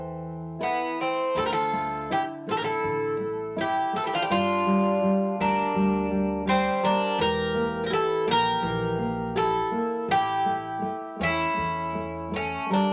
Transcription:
Already playing: upright bass E2, nylon-string guitar E3, twelve-string acoustic guitar A3, bouzouki C4
0.59 twelve-string acoustic guitar E3, bouzouki B3, nylon-string guitar E4 A4 E5
1.00 twelve-string acoustic guitar A3, bouzouki C4
1.35 upright bass D2, nylon-string guitar D3, twelve-string acoustic guitar E4, bouzouki A4
1.42 twelve-string acoustic guitar G4, bouzouki A#4
1.50 twelve-string acoustic guitar F4, bouzouki A4
1.73 nylon-string guitar A3
2.10 nylon-string guitar E4, twelve-string acoustic guitar E4, bouzouki G4
2.47 upright bass A1, nylon-string guitar A3, twelve-string acoustic guitar F4
2.51 bouzouki A4
2.56 twelve-string acoustic guitar G4, bouzouki A#4
2.62 twelve-string acoustic guitar E4, bouzouki A4
2.83 upright bass A1, nylon-string guitar D3
3.20 nylon-string guitar A3
3.56 nylon-string guitar E4, twelve-string acoustic guitar E4
3.61 bouzouki G4
3.93 nylon-string guitar A3, twelve-string acoustic guitar F4, bouzouki A4
4.04 twelve-string acoustic guitar E4, bouzouki G4
4.13 twelve-string acoustic guitar D4, bouzouki F4
4.22 twelve-string acoustic guitar E4, bouzouki G4
4.29 upright bass G1, nylon-string guitar G3, twelve-string acoustic guitar D4, bouzouki F4
4.66 nylon-string guitar G3
5.02 nylon-string guitar G3
5.38 upright bass D2, nylon-string guitar G3, twelve-string acoustic guitar A#3, bouzouki D4
5.74 upright bass D2, nylon-string guitar G3
6.11 nylon-string guitar G3
6.45 nylon-string guitar G3, twelve-string acoustic guitar G3, bouzouki C4
6.82 nylon-string guitar G3, twelve-string acoustic guitar A#3, bouzouki D4
7.18 upright bass E1, nylon-string guitar E3, twelve-string acoustic guitar G4, bouzouki A#4
7.54 nylon-string guitar A#3
7.84 twelve-string acoustic guitar G4, bouzouki A#4
7.90 twelve-string acoustic guitar E4, nylon-string guitar G4, bouzouki A4
8.27 upright bass A#1, nylon-string guitar A#3, twelve-string acoustic guitar G4
8.31 bouzouki A#4
8.62 upright bass A#1, nylon-string guitar E3
8.98 nylon-string guitar A#3
9.35 twelve-string acoustic guitar E4, nylon-string guitar G4, bouzouki A4
9.71 nylon-string guitar A#3
10.08 upright bass A1, twelve-string acoustic guitar E4, bouzouki G4, nylon-string guitar A4
10.45 nylon-string guitar A3
10.82 nylon-string guitar A3
11.19 upright bass E2, nylon-string guitar A3, twelve-string acoustic guitar C#4
11.23 bouzouki E4
11.57 upright bass E2, nylon-string guitar A3
11.94 nylon-string guitar A3
12.31 nylon-string guitar A3, twelve-string acoustic guitar A3
12.36 bouzouki C#4
12.69 nylon-string guitar G3, twelve-string acoustic guitar A#3, bouzouki D4

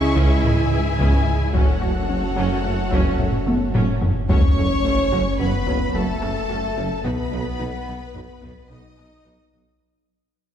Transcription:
Already playing: sub bass C#2, cello section C#3, french horn section G#3 E4, viola section E4, violin section G#4 E5 C#6
0.16 tuba C#2, double bass section C#2, synth pluck C#3, viola section C#4, taiko
0.44 tuba C#2, double bass section C#2, cello section G#2, synth pluck E3, viola section G#3, violin section G#5, taiko low-mid
0.71 tuba C#2, double bass section C#2, viola section E3, synth pluck E3
0.99 tuba C#2, double bass section C#2, synth pluck C#3, viola section C#4, taiko
1.53 tuba F#1, sub bass F#1, double bass section F#2, cello section F#2, synth pluck F#3, french horn section A3 C#4, viola section C#4 F#4, violin section A4 C#5 F#5, taiko
1.82 tuba F#1, double bass section F#2, viola section A3, synth pluck F#4
2.09 tuba F#1, double bass section F#2, viola section F#3, synth pluck C#4
2.36 tuba F#1, double bass section F#2, synth pluck F#3, viola section C#4
2.64 tuba F#1, double bass section F#2, viola section A3, synth pluck F#4
2.91 tuba F#1, double bass section F#2, synth pluck F#3, viola section C#4, taiko
3.19 tuba F#1, double bass section F#2, synth pluck A3, viola section A3, taiko low-mid
3.46 tuba F#1, double bass section F#2, viola section F#3, synth pluck A3, taiko high
3.74 tuba F#1, double bass section F#2, synth pluck F#3, viola section C#4, taiko low-mid
4.02 taiko low
4.29 sub bass F#1, double bass section F#1, tuba F#1, cello section F#2, synth pluck F#3, viola section C#4 A4, french horn section C#4, violin section C#5 C#6, taiko, sub drop
4.57 double bass section F#1, tuba F#1, cello section F#2, viola section C#4 A4
4.84 double bass section F#1, tuba F#1, cello section F#2, synth pluck A3, viola section C#4 A4
5.12 double bass section F#1, tuba F#1, cello section F#2, viola section C#4 A4, synth pluck F#4, taiko rim
5.39 double bass section F#1, tuba F#1, cello section F#2, french horn section B3, viola section C#4 A4, synth pluck F#4, violin section B4 B5, taiko low
5.67 double bass section F#1, tuba F#1, cello section F#2, synth pluck F#3, viola section C#4 A4, taiko
5.94 double bass section F#1, tuba F#1, cello section F#2, french horn section A3, viola section C#4 A4, synth pluck F#4, violin section A4 A5
6.22 tuba F#1, double bass section F#1, cello section F#2, synth pluck A3, viola section C#4 A4, taiko rim
6.49 tuba F#1, double bass section F#1, cello section F#2, viola section C#4 A4, synth pluck F#4
6.77 tuba F#1, double bass section F#1, cello section F#2, viola section C#4 A4
7.04 tuba B1, double bass section B1, sub bass B1, cello section B2, synth pluck B3, french horn section B3, viola section D#4 F#4, violin section B4 B5, taiko
7.32 double bass section B1, tuba B1, cello section B2, viola section D#4 F#4
7.59 double bass section B1, tuba B1, cello section B2, synth pluck D#4, viola section D#4 F#4
7.87 double bass section B1, tuba B1, cello section B2, viola section D#4 F#4, synth pluck B4
8.14 double bass section B1, tuba B1, cello section B2, viola section D#4 F#4, synth pluck B4, taiko low
8.42 tuba B1, double bass section B1, cello section B2, synth pluck B3, viola section D#4 F#4, taiko
8.69 double bass section B1, tuba B1, cello section B2, french horn section D#4, viola section D#4 F#4, synth pluck B4, violin section D#5 D#6
8.97 double bass section B1, tuba B1, cello section B2, synth pluck D#4, viola section D#4 F#4, taiko rim
9.25 tuba B1, double bass section B1, cello section B2, viola section D#4 F#4, synth pluck B4
9.52 tuba B1, double bass section B1, cello section B2, viola section D#4 F#4

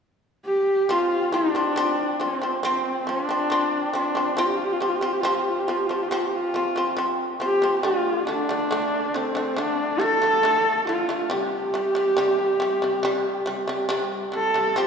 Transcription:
0.45 horsehead fiddle G4
0.89 shamisen F3 C4, horsehead fiddle F4
1.32 shamisen F3 C4, horsehead fiddle D4
1.55 shamisen F3 C4
1.76 shamisen F3 C4
2.20 shamisen F3 C4, horsehead fiddle C4
2.42 shamisen F3 C4
2.63 shamisen F3 C4, horsehead fiddle C4
3.07 shamisen F3 C4, horsehead fiddle D4
3.29 shamisen F3 C4
3.50 shamisen F3 C4
3.93 shamisen F3 C4
3.98 horsehead fiddle D4
4.15 shamisen F3 C4
4.37 shamisen F3 C4, horsehead fiddle F4
4.46 horsehead fiddle G4
4.56 horsehead fiddle F4
4.65 horsehead fiddle G4
4.72 horsehead fiddle F4
4.80 shamisen F3 C4, horsehead fiddle G4
4.89 horsehead fiddle F4
4.96 horsehead fiddle G4
5.01 shamisen F3 C4, horsehead fiddle F4
5.13 horsehead fiddle G4
5.20 shamisen F3, horsehead fiddle F4
5.25 shamisen C4, horsehead fiddle G4
5.34 horsehead fiddle F4
5.42 horsehead fiddle G4
5.50 horsehead fiddle F4
5.58 horsehead fiddle G4
5.67 shamisen F3 C4, horsehead fiddle F4
5.77 horsehead fiddle G4
5.86 shamisen F3, horsehead fiddle F4
5.91 shamisen C4, horsehead fiddle G4
6.02 horsehead fiddle F4
6.08 shamisen F3, horsehead fiddle G4
6.12 shamisen C4
6.17 horsehead fiddle F4
6.25 horsehead fiddle G4
6.35 horsehead fiddle F4
6.54 shamisen F3 C4
6.76 shamisen F3 C4
6.97 shamisen F3 C4
7.40 shamisen F3 C4, horsehead fiddle G4
7.62 shamisen F3 C4
7.83 shamisen D3 A3, horsehead fiddle F4
8.27 shamisen D3 A3, horsehead fiddle D4
8.49 shamisen D3 A3
8.71 shamisen D3 A3
9.14 shamisen D3 A3, horsehead fiddle C4
9.35 shamisen D3 A3
9.57 shamisen D3 A3, horsehead fiddle D4
10.00 shamisen D3 A3, horsehead fiddle A4
10.22 shamisen D3 A3
10.43 shamisen D3 A3
10.87 shamisen D3 A3, horsehead fiddle F4
11.09 shamisen D3 A3
11.30 shamisen C3 G3, horsehead fiddle G4
11.74 shamisen C3 G3
11.95 shamisen C3 G3
12.17 shamisen C3 G3
12.60 shamisen C3 G3
12.82 shamisen C3 G3
13.03 shamisen C3 G3
13.46 shamisen C3 G3
13.68 shamisen C3 G3
13.89 shamisen C3 G3
14.32 shamisen C3 G3, horsehead fiddle A4
14.54 shamisen C3 G3
14.76 shamisen F3 C4, horsehead fiddle G4

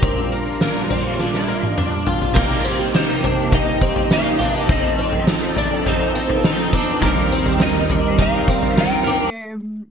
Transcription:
Already playing: electric slide guitar A#4
0.03 analog synth pad A#2 G3 D4 F4, twelve-string acoustic guitar C4, kick, floor tom
0.32 twelve-string acoustic guitar A#3
0.61 twelve-string acoustic guitar A#3, snare
0.90 twelve-string acoustic guitar C4, floor tom
1.19 twelve-string acoustic guitar D4, snare
1.34 snare
1.48 twelve-string acoustic guitar A#3
1.63 high tom
1.77 twelve-string acoustic guitar D4, mid tom
2.06 twelve-string acoustic guitar F4, floor tom
2.22 floor tom
2.34 clean electric guitar C3 G3, analog synth pad C3 A#3 D#4 G4, twelve-string acoustic guitar A#3, kick, floor tom, crash, tambourine
2.38 clean electric guitar A#3 D#4 G4
2.65 twelve-string acoustic guitar C4, tambourine
2.94 twelve-string acoustic guitar D#4, electric slide guitar C5, snare, tambourine
3.24 twelve-string acoustic guitar D4, floor tom, tambourine
3.51 clean electric guitar G3 A#3 D#4, twelve-string acoustic guitar D#4, electric slide guitar D#5, kick, floor tom
3.57 clean electric guitar G4
3.81 twelve-string acoustic guitar C4, kick, tambourine
3.96 floor tom
4.10 twelve-string acoustic guitar D#4, electric slide guitar F5, snare, tambourine
4.39 twelve-string acoustic guitar D4, clean electric guitar D#4 G4, floor tom, tambourine
4.44 clean electric guitar A#3
4.59 electric slide guitar D#5
4.67 clean electric guitar F3 C4, analog synth pad F3 C4 A4, twelve-string acoustic guitar A3, kick, floor tom, tambourine
4.71 clean electric guitar D#4 A4, electric slide guitar D#5
4.98 twelve-string acoustic guitar C4, tambourine
5.13 floor tom
5.27 twelve-string acoustic guitar D#4, snare, tambourine
5.56 twelve-string acoustic guitar D4, electric slide guitar D5, floor tom, tambourine
5.84 clean electric guitar F3 C4 D#4, twelve-string acoustic guitar D#4, electric slide guitar C5, floor tom
5.90 clean electric guitar A4
6.15 twelve-string acoustic guitar C4, tambourine
6.30 floor tom
6.44 twelve-string acoustic guitar D#4, snare, tambourine
6.73 twelve-string acoustic guitar D4, clean electric guitar D#4 A4, kick, tambourine
6.78 clean electric guitar C4
7.00 analog synth pad D#2 G3 A#4, clean electric guitar D#3 G3, twelve-string acoustic guitar A#3, kick, floor tom, tambourine
7.05 clean electric guitar C4 G4 A#4
7.31 twelve-string acoustic guitar C4, tambourine
7.46 floor tom
7.60 twelve-string acoustic guitar D#4, electric slide guitar D#5, snare, tambourine
7.90 twelve-string acoustic guitar D4, floor tom, tambourine
8.18 clean electric guitar G3 C4 G4, twelve-string acoustic guitar D#4, electric slide guitar F5, kick, floor tom
8.23 clean electric guitar A#4
8.48 twelve-string acoustic guitar C4, kick, tambourine
8.63 floor tom
8.77 twelve-string acoustic guitar D#4, electric slide guitar G5, snare, tambourine
9.04 twelve-string acoustic guitar D4, clean electric guitar G4 A#4, tambourine
9.10 clean electric guitar C4

